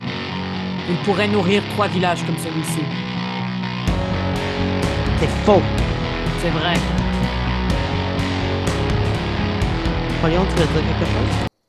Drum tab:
CC |----------------|----------------|x---x---x---x---|x---x---x---x---|
SD |----------------|----------------|--------o--o----|--------o--o----|
FT |----------------|----------------|----------------|----------------|
BD |----------------|----------------|o---------o-----|o---------o-----|

CC |x---x---x---x---|x---x---x---x---|
SD |--------o--o----|--------o-----o-|
FT |----------------|---------------o|
BD |o---------o-----|o-o-------------|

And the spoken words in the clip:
Il pourrait nourrir trois villages comme celui-ci. C'est faux. C'est vrai. Polion, tu voulais dire quelque chose?